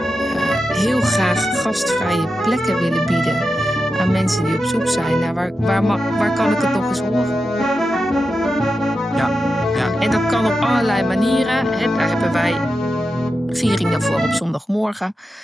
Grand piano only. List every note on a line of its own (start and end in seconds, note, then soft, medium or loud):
0.00 0.48 F#1 medium
0.00 0.35 C#2 medium
0.00 0.12 A3 medium
0.00 0.12 C#4 soft
0.00 0.12 F#4 medium
0.19 0.33 A3 soft
0.19 0.34 C#4 soft
0.19 0.33 F#4 soft
0.35 0.48 A3 medium
0.35 0.48 C#4 soft
0.35 0.48 F#4 medium
0.51 1.49 D1 medium
0.51 0.85 D2 medium
0.69 0.84 A3 soft
0.69 0.85 D4 soft
0.69 0.85 F#4 soft
0.86 1.14 A3 medium
0.86 1.14 D4 soft
0.86 1.14 F#4 soft
1.03 1.36 A1 medium
1.20 1.34 A3 soft
1.20 1.35 D4 soft
1.20 1.35 F#4 medium
1.36 1.49 A3 medium
1.36 1.50 D4 soft
1.36 1.50 F#4 medium
1.52 2.50 G#1 medium
1.52 1.86 G#2 medium
1.70 1.85 F#3 soft
1.70 1.85 G#3 soft
1.70 1.86 B3 medium
1.87 2.15 F#3 medium
1.87 2.15 G#3 soft
1.87 2.15 B3 medium
2.03 2.37 G#2 medium
2.21 2.36 F#3 soft
2.21 2.37 G#3 soft
2.21 2.37 B3 soft
2.38 2.51 F#3 medium
2.38 2.51 G#3 soft
2.38 2.51 B3 medium
2.54 3.52 E1 medium
2.54 2.88 E2 medium
2.72 2.89 E3 soft
2.72 2.89 A3 soft
2.72 2.89 B3 medium
2.90 3.18 E3 soft
2.90 3.18 A3 soft
2.90 3.18 B3 medium
3.06 3.39 B1 medium
3.25 3.40 E3 soft
3.25 3.40 A3 soft
3.25 3.40 B3 medium
3.41 3.54 E3 medium
3.41 3.54 A3 soft
3.41 3.54 B3 medium
3.57 4.54 D1 medium
3.57 3.90 D2 medium
3.76 3.89 F#3 soft
3.76 3.89 A3 soft
3.76 3.89 D4 medium
3.90 4.18 F#3 medium
3.90 4.18 A3 soft
3.90 4.18 D4 medium
4.07 4.40 A1 medium
4.24 4.39 F#3 soft
4.24 4.39 A3 soft
4.24 4.40 D4 medium
4.41 4.54 F#3 medium
4.41 4.54 A3 soft
4.41 4.54 D4 medium
4.56 5.54 E1 medium
4.56 4.90 E2 medium
4.75 4.90 G#3 medium
4.75 4.91 B3 soft
4.75 4.91 E4 soft
4.92 5.19 G#3 medium
4.92 5.20 B3 soft
4.92 5.20 E4 medium
5.07 5.41 B1 medium
5.25 5.40 G#3 soft
5.25 5.40 B3 soft
5.25 5.40 E4 soft
5.41 5.54 G#3 medium
5.41 5.54 B3 soft
5.41 5.55 E4 medium
5.58 6.55 A1 medium
5.58 5.92 A2 medium
5.77 5.90 A3 soft
5.77 5.90 C#4 soft
5.77 5.91 E4 medium
5.91 6.19 A3 medium
5.91 6.20 C#4 soft
5.91 6.20 E4 medium
6.09 6.42 E2 medium
6.26 6.41 A3 medium
6.26 6.42 C#4 soft
6.26 6.42 E4 medium
6.43 6.56 A3 medium
6.43 6.56 C#4 medium
6.43 6.56 E4 medium
6.59 7.56 E1 medium
6.59 6.93 E2 medium
6.77 6.92 G#3 soft
6.77 6.92 B3 soft
6.77 6.93 E4 medium
6.93 7.21 G#3 medium
6.93 7.21 B3 soft
6.93 7.21 E4 medium
7.09 7.43 B1 medium
7.28 7.42 G#3 medium
7.28 7.42 B3 soft
7.28 7.42 E4 medium
7.43 7.57 G#3 medium
7.43 7.57 B3 medium
7.43 7.56 E4 medium
7.59 8.56 F#1 medium
7.59 7.93 F#2 medium
7.78 7.92 F#3 soft
7.78 7.92 A3 soft
7.78 7.93 C#4 medium
7.93 8.21 F#3 medium
7.93 8.21 A3 soft
7.93 8.22 C#4 medium
8.10 8.44 C#2 medium
8.27 8.42 F#3 soft
8.27 8.42 A3 soft
8.27 8.43 C#4 medium
8.43 8.57 F#3 soft
8.43 8.57 A3 soft
8.43 8.57 C#4 medium
8.60 9.57 A1 medium
8.60 8.94 A2 medium
8.77 8.93 E3 soft
8.77 8.93 A3 soft
8.77 8.93 C#4 medium
8.94 9.22 E3 medium
8.94 9.22 A3 soft
8.94 9.22 C#4 medium
9.10 9.44 E2 medium
9.27 9.42 E3 soft
9.27 9.43 A3 soft
9.27 9.43 C#4 medium
9.43 9.57 E3 medium
9.43 9.57 A3 soft
9.43 9.58 C#4 medium
9.60 10.57 D1 medium
9.60 9.94 D2 medium
9.79 9.93 F#3 soft
9.79 9.94 A3 soft
9.79 9.94 D4 medium
9.94 10.22 F#3 soft
9.94 10.23 A3 soft
9.94 10.23 D4 medium
10.11 10.45 A1 medium
10.29 10.43 F#3 soft
10.29 10.43 A3 soft
10.29 10.44 D4 soft
10.44 10.58 F#3 soft
10.44 10.58 A3 soft
10.44 10.58 D4 medium
10.60 11.58 E1 medium
10.60 10.95 E2 medium
10.80 10.94 E3 medium
10.80 10.94 A3 soft
10.80 10.95 B3 soft
10.95 11.23 E3 soft
10.95 11.24 A3 medium
10.95 11.24 B3 soft
11.12 11.46 B1 medium
11.29 11.44 E3 soft
11.29 11.44 A3 soft
11.29 11.45 B3 medium
11.45 11.59 E3 medium
11.45 11.59 A3 soft
11.45 11.59 B3 medium
11.62 12.59 A1 medium
11.62 11.96 A2 medium
11.80 11.95 E3 medium
11.80 11.94 A3 medium
11.80 11.95 C#4 medium
11.96 12.24 E3 soft
11.96 12.24 A3 soft
11.96 12.24 C#4 medium
12.13 12.47 E2 medium
12.30 12.44 E3 soft
12.30 12.45 A3 soft
12.30 12.45 C#4 medium
12.46 12.60 E3 medium
12.46 12.60 A3 medium
12.46 12.60 C#4 medium
12.62 13.60 E1 medium
12.62 12.97 E2 medium
12.81 12.95 E3 soft
12.81 12.95 G#3 soft
12.81 12.96 B3 soft
12.97 13.25 E3 soft
12.97 13.25 G#3 soft
12.97 13.25 B3 medium
13.13 13.47 B1 medium
13.31 13.46 E3 soft
13.31 13.47 G#3 soft
13.31 13.47 B3 medium
13.48 13.61 E3 medium
13.48 13.62 G#3 soft
13.48 13.62 B3 medium
13.63 14.41 A1 soft
13.63 13.97 A2 medium
13.82 13.97 E3 medium
13.82 13.98 A3 soft
13.82 13.98 C#4 medium
13.99 14.26 E3 soft
13.99 14.27 A3 medium
13.99 14.27 C#4 medium
14.15 14.41 E2 medium
14.33 14.41 E3 medium
14.33 14.41 A3 soft
14.33 14.41 C#4 medium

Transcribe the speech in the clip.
heel graag gastvrije plekken willen bieden aan mensen die op zoek zijn naar waar, waar, mag, waar kan ik het nog eens horen. Ja, ja. En dat kan op allerlei manieren. Daar hebben wij vieringen voor op zondagmorgen.